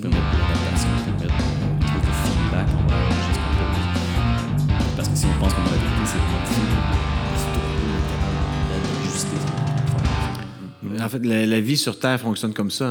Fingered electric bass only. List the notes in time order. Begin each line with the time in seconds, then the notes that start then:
0.12 G1
0.33 F2
0.76 A#1
0.98 muted fingered electric bass stroke
1.07 G1
1.29 G1
1.38 G1
1.60 G1
1.82 D2
1.92 G1
2.03 G1
2.25 G1
2.35 A1
2.45 G1
2.56 G1
2.67 G1
2.77 G1
2.89 A#1
3.08 F2
3.31 G1
3.52 G1
3.72 F2
4.16 A#1
4.49 G1
4.69 G1
4.81 G1
5.02 G1
5.23 D2
5.34 G1
5.44 G1
5.66 G1
5.76 A1
5.87 A#1
5.97 G1
6.18 F2
6.29 G1
6.51 A#1
6.72 G1
6.93 G1
10.05 G1